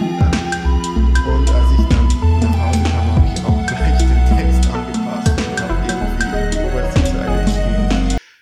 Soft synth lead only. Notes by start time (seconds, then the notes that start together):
0.01 G5
0.64 B5
2.22 A5
2.54 G5
3.17 F#5
6.33 D#5
6.64 C#5
7.27 D#5
7.90 F5